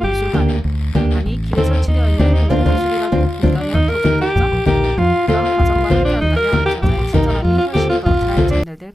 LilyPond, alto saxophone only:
\new Staff \with { instrumentName = "Alto saxophone" } { \time 4/4 \key ees \lydian \tempo 4 = 194 g'4 r2. | r4 c'4 ees'4 d'8 ees'8 | f'2. r8 d'8 | ees'8 bes'4 g'4. g'4 |
f'4 f'2~ f'8 d'8 | ees'8 bes'4 g'8 g'4 ees'8 ees'8 | f'8 f'8 g'8 f'8 f'4. d'8 | }